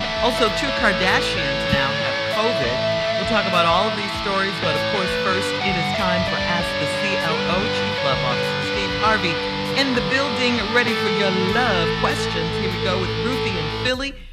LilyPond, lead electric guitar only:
\new Staff \with { instrumentName = "Lead electric guitar" } { \time 4/4 \key a \mixolydian \tempo 4 = 90 e''8 e''8 cis''8 b'8 cis''4. e''8 | e''2 r4 cis''8 b'8~ | b'8 fis''8 e''8 d''8 cis''4 b'4 | cis''8 b'2. r8 |
a'1 | }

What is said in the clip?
Also, two Kardashians now have COVID. We'll talk about all of these stories, but of course, first, it is time for Ask the CLO Chief Love Officer Steve Harvey in the building, ready for your love questions. Here we go with Ruthie in Philly.